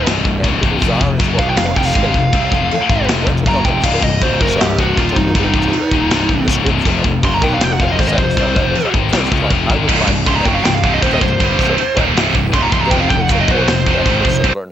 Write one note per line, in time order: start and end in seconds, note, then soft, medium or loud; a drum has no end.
0.06 0.24 C1 medium
0.06 0.23 C2 medium
0.06 0.24 G2 medium
0.06 0.25 C3 loud
0.06 snare loud
0.06 china medium
0.24 0.43 C1 medium
0.24 0.40 C2 medium
0.24 0.40 G2 medium
0.24 kick medium
0.43 0.62 C#1 medium
0.43 0.62 C#2 medium
0.43 0.63 G#2 loud
0.43 0.63 C#3 loud
0.43 kick loud
0.43 china medium
0.62 0.81 C1 loud
0.62 0.81 C2 medium
0.62 0.81 G2 medium
0.62 0.81 C3 loud
0.62 kick loud
0.81 1.00 F1 medium
0.81 0.99 F2 medium
0.81 0.99 C3 medium
0.81 1.00 F3 loud
0.81 kick loud
0.81 china medium
1.00 1.19 F1 medium
1.00 1.15 F2 medium
1.00 1.16 C3 medium
1.00 kick medium
1.19 1.37 F#1 loud
1.19 1.38 F#2 medium
1.19 1.38 C#3 medium
1.19 1.38 F#3 loud
1.19 kick loud
1.19 china medium
1.38 1.56 B1 medium
1.38 1.57 B2 medium
1.38 1.57 F#3 medium
1.38 1.58 B3 loud
1.38 1.49 F5 medium
1.38 kick loud
1.49 1.56 G5 medium
1.56 1.75 F1 medium
1.56 1.72 F2 medium
1.56 1.73 C3 medium
1.56 1.66 F5 medium
1.56 snare loud
1.56 china medium
1.67 1.77 F5 medium
1.76 1.94 F1 medium
1.76 1.94 F2 medium
1.76 1.94 C3 medium
1.76 1.94 F3 medium
1.76 1.85 G5 medium
1.76 kick medium
1.86 1.95 F5 medium
1.94 2.13 G#1 medium
1.94 2.13 G#2 medium
1.94 2.13 D#3 medium
1.94 2.14 G#3 loud
1.94 3.05 F5 medium
1.94 kick loud
1.94 china medium
2.14 2.32 F1 medium
2.14 2.29 F2 medium
2.14 2.29 C3 medium
2.14 kick medium
2.32 2.51 C2 medium
2.32 2.51 C3 loud
2.32 2.51 G3 medium
2.32 2.51 C4 loud
2.32 kick loud
2.32 china medium
2.52 2.69 F1 medium
2.52 2.70 F2 medium
2.52 2.71 C3 loud
2.52 2.71 F3 loud
2.52 kick loud
2.71 china medium
2.90 3.07 G#1 medium
2.90 3.08 G#2 medium
2.90 3.08 D#3 medium
2.90 3.08 G#3 loud
2.90 kick loud
3.08 3.26 F1 medium
3.08 3.27 F2 medium
3.08 3.27 C3 loud
3.08 3.27 F3 medium
3.08 snare loud
3.08 china medium
3.27 3.44 F1 medium
3.27 3.43 F2 medium
3.27 3.43 C3 medium
3.27 kick medium
3.46 3.64 F#1 loud
3.46 3.65 F#2 medium
3.46 3.65 C#3 loud
3.46 3.65 F#3 loud
3.46 3.65 A#5 medium
3.46 kick loud
3.46 china medium
3.65 3.82 F1 medium
3.65 3.83 F2 medium
3.65 3.84 C3 medium
3.65 3.84 F3 loud
3.65 3.83 G5 medium
3.65 kick loud
3.83 4.01 C1 medium
3.83 4.02 C2 loud
3.83 4.02 G2 loud
3.83 4.02 C3 loud
3.83 4.03 F5 medium
3.83 kick loud
3.83 crash loud
3.83 china medium
4.02 4.20 C1 medium
4.02 4.18 C2 medium
4.02 4.18 G2 medium
4.02 4.23 D#5 medium
4.02 kick medium
4.22 4.39 C#1 medium
4.22 4.40 C#2 medium
4.22 4.40 G#2 loud
4.22 4.40 C#3 loud
4.22 4.40 C5 medium
4.22 kick loud
4.22 china medium
4.41 4.58 F#1 medium
4.41 4.59 F#2 medium
4.41 4.59 C#3 medium
4.41 4.59 F#3 loud
4.41 4.59 A#4 medium
4.41 kick loud
4.60 4.78 C1 medium
4.60 4.75 C2 medium
4.60 4.75 G2 medium
4.60 4.78 G4 loud
4.60 snare loud
4.60 china medium
4.78 4.96 C1 medium
4.78 4.97 C2 medium
4.78 4.97 G2 medium
4.78 4.97 C3 loud
4.78 4.97 F#4 medium
4.78 kick loud
4.97 5.15 D#1 medium
4.97 5.16 D#2 medium
4.97 5.16 A#2 loud
4.97 5.16 D#3 medium
4.97 5.16 F4 medium
4.97 kick loud
4.97 china medium
5.16 5.34 C1 medium
5.16 5.31 C2 medium
5.16 5.32 G2 medium
5.16 5.34 D#4 medium
5.16 kick medium
5.35 5.53 G1 medium
5.35 5.54 G2 medium
5.35 5.54 D3 loud
5.35 5.54 G3 loud
5.35 6.45 D#4 loud
5.35 kick loud
5.35 china medium
5.54 5.71 C1 loud
5.54 5.72 C2 medium
5.54 5.73 G2 loud
5.54 5.73 C3 medium
5.54 kick loud
5.73 china medium
5.91 6.09 D#1 medium
5.91 6.10 D#2 loud
5.91 6.10 A#2 medium
5.91 6.11 D#3 loud
5.91 kick loud
6.10 6.29 C1 medium
6.10 6.29 C2 loud
6.10 6.29 G2 medium
6.10 6.29 C3 loud
6.10 snare loud
6.10 china medium
6.29 6.47 C1 medium
6.29 6.45 C2 medium
6.29 6.45 G2 medium
6.29 kick medium
6.48 6.66 C#1 loud
6.48 6.66 C#2 loud
6.48 6.67 G#2 loud
6.48 6.67 C#3 loud
6.48 kick loud
6.48 china medium
6.66 6.84 C1 medium
6.66 6.86 C2 medium
6.66 6.86 G2 loud
6.66 6.86 C3 loud
6.66 kick loud
6.85 7.03 F1 medium
6.85 7.04 F2 loud
6.85 7.05 C3 loud
6.85 7.05 F3 loud
6.85 kick loud
6.85 china medium
7.04 7.22 F1 medium
7.04 7.20 F2 medium
7.04 7.20 C3 medium
7.04 kick medium
7.23 7.41 F#1 medium
7.23 7.42 F#2 medium
7.23 7.42 C#3 medium
7.23 7.43 F#3 loud
7.23 7.34 C6 loud
7.23 kick loud
7.23 china medium
7.34 7.43 A#5 medium
7.42 7.60 B1 loud
7.42 7.61 B2 medium
7.42 7.61 F#3 loud
7.42 7.61 B3 loud
7.42 7.52 G5 medium
7.42 kick loud
7.54 7.64 F5 medium
7.61 7.79 F1 medium
7.61 7.76 F2 medium
7.61 7.76 C3 medium
7.61 7.72 G5 loud
7.61 snare loud
7.61 china medium
7.73 7.81 F#5 medium
7.80 7.98 F1 medium
7.80 7.98 F2 medium
7.80 7.99 C3 loud
7.80 7.99 F3 loud
7.80 7.90 F5 medium
7.80 kick loud
7.92 8.00 D#5 loud
7.99 8.17 G#1 loud
7.99 8.18 G#2 medium
7.99 8.18 D#3 loud
7.99 8.18 G#3 loud
7.99 8.08 C5 medium
7.99 kick loud
7.99 china medium
8.08 8.16 D#5 medium
8.16 8.36 F1 medium
8.16 8.33 F2 medium
8.16 8.33 C3 medium
8.16 8.90 C5 loud
8.16 kick medium
8.37 8.55 C2 medium
8.37 8.55 C3 loud
8.37 8.56 G3 loud
8.37 8.56 C4 loud
8.37 kick loud
8.37 china medium
8.56 8.74 F1 loud
8.56 8.74 F2 medium
8.56 8.74 C3 loud
8.56 8.75 F3 medium
8.56 kick loud
8.75 china medium
8.94 9.12 G#1 medium
8.94 9.12 G#2 medium
8.94 9.13 D#3 medium
8.94 9.13 G#3 loud
8.94 kick loud
9.12 9.31 C2 medium
9.12 9.31 C3 medium
9.12 9.32 G3 medium
9.12 9.32 C4 loud
9.12 snare loud
9.12 china medium
9.32 9.49 C#2 medium
9.32 9.51 C#3 medium
9.32 9.51 G#3 medium
9.32 9.51 C#4 medium
9.32 kick medium
9.51 9.68 F1 medium
9.51 9.69 F2 medium
9.51 9.70 C3 loud
9.51 9.70 F3 loud
9.51 kick loud
9.51 china medium
9.70 9.87 G#1 loud
9.70 9.88 G#2 medium
9.70 9.89 D#3 medium
9.70 9.89 G#3 loud
9.70 kick loud
9.88 10.06 C1 medium
9.88 10.06 C2 medium
9.88 10.07 G2 loud
9.88 10.07 C3 loud
9.88 kick loud
9.88 crash loud
9.88 china medium
10.07 10.25 C1 medium
10.07 10.23 C2 medium
10.07 10.23 G2 medium
10.07 kick medium
10.26 10.44 C#1 medium
10.26 10.45 C#2 medium
10.26 10.45 G#2 medium
10.26 10.45 C#3 loud
10.26 10.36 C6 loud
10.26 kick loud
10.26 china medium
10.36 10.45 A#5 medium
10.45 10.63 F#1 medium
10.45 10.64 F#2 medium
10.45 10.65 C#3 medium
10.45 10.64 F#3 medium
10.45 10.54 G5 medium
10.45 kick loud
10.55 10.64 F5 medium
10.64 10.82 C1 medium
10.64 10.80 C2 medium
10.64 10.81 G2 medium
10.64 10.74 G5 medium
10.64 snare loud
10.64 china medium
10.74 10.83 F5 medium
10.84 11.01 C1 medium
10.84 11.02 C2 medium
10.84 11.03 G2 medium
10.84 11.03 C3 loud
10.84 10.93 F5 loud
10.84 kick loud
10.94 11.02 D#5 loud
11.02 11.20 D#1 loud
11.02 11.21 D#2 loud
11.02 11.22 A#2 medium
11.02 11.22 D#3 loud
11.02 11.13 C5 loud
11.02 kick loud
11.02 china medium
11.13 11.21 D#5 medium
11.21 11.39 C1 medium
11.21 11.37 C2 medium
11.21 11.37 G2 medium
11.21 11.95 C5 loud
11.21 kick medium
11.40 11.58 G1 medium
11.40 11.58 G2 loud
11.40 11.59 D3 loud
11.40 11.59 G3 loud
11.40 kick loud
11.40 china medium
11.58 11.77 C1 medium
11.58 11.77 C2 medium
11.58 11.78 G2 loud
11.58 11.78 C3 loud
11.58 kick loud
11.78 china medium
11.97 12.15 D#1 medium
11.97 12.15 D#2 medium
11.97 12.15 A#2 loud
11.97 12.16 D#3 medium
11.97 kick loud
12.15 12.33 C1 medium
12.15 12.34 C2 loud
12.15 12.34 G2 loud
12.15 12.35 C3 loud
12.15 snare loud
12.15 china medium
12.35 12.53 C1 medium
12.35 12.50 C2 medium
12.35 12.50 G2 medium
12.35 kick medium
12.52 12.71 C#1 loud
12.52 12.71 C#2 medium
12.52 12.71 G#2 loud
12.52 12.72 C#3 loud
12.52 12.63 C6 loud
12.52 kick loud
12.52 china medium
12.63 12.72 A#5 medium
12.71 12.90 C1 loud
12.71 12.91 C2 loud
12.71 12.91 G2 loud
12.71 12.90 C3 loud
12.71 12.81 C6 loud
12.71 kick loud
12.82 12.91 A#5 medium
12.91 13.10 F1 medium
12.91 13.10 F2 loud
12.91 13.10 C3 loud
12.91 13.10 F3 loud
12.91 13.01 G5 loud
12.91 kick loud
12.91 china medium
13.00 13.09 F5 loud
13.10 13.29 F1 medium
13.10 13.26 F2 medium
13.10 13.27 C3 medium
13.10 13.20 G5 loud
13.10 kick medium
13.20 13.31 F#5 loud
13.29 13.47 F#1 medium
13.29 13.48 F#2 medium
13.29 13.48 C#3 loud
13.29 13.49 F#3 loud
13.29 13.40 F5 loud
13.29 kick loud
13.29 china medium
13.41 13.51 D#5 loud
13.48 13.66 B1 loud
13.48 13.68 B2 medium
13.48 13.68 F#3 loud
13.48 13.69 B3 loud
13.48 13.68 C5 medium
13.48 kick loud
13.67 13.86 F1 medium
13.67 13.83 F2 medium
13.67 13.84 C3 medium
13.67 14.55 C5 loud
13.67 snare loud
13.67 china medium
13.86 14.05 F1 medium
13.86 14.05 F2 medium
13.86 14.06 C3 medium
13.86 14.06 F3 loud
13.86 kick loud
14.06 14.24 G#1 loud
14.06 14.24 G#2 loud
14.06 14.25 D#3 loud
14.06 14.25 G#3 loud
14.06 kick loud
14.06 china medium
14.25 14.43 F1 medium
14.25 14.41 F2 medium
14.25 14.41 C3 medium
14.25 kick medium
14.44 14.55 C2 medium
14.44 14.55 C3 loud
14.44 14.55 G3 loud
14.44 14.55 C4 loud
14.44 kick loud
14.44 china medium